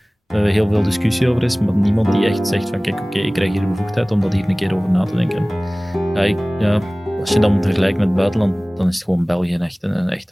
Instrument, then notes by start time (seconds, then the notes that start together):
nylon-string guitar
0.30 F2
0.75 F3 C4
1.19 C3
1.83 F2
2.05 G2 G3 A#3 D4 F4
2.48 G3 D4
2.92 D3
3.35 F2
3.56 G2
3.77 G#2
4.21 D#3 D#4
4.63 G#2
5.06 D#3
5.29 G#4
5.50 F2
5.94 F3 G4
6.38 C3
6.82 F3
7.06 G4
7.28 F2 F3 G#3 C4 G#4
8.15 G#3 C4 G#4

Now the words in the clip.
eh, heel veel discussie over is, maar niemand die echt zegt van kijk, oké, ik krijg hier de bevoegdheid om daar hier een keer over na te denken. Ja, ik, ja, als je dan vergelijkt met het buitenland, dan is het gewoon België echt een, echt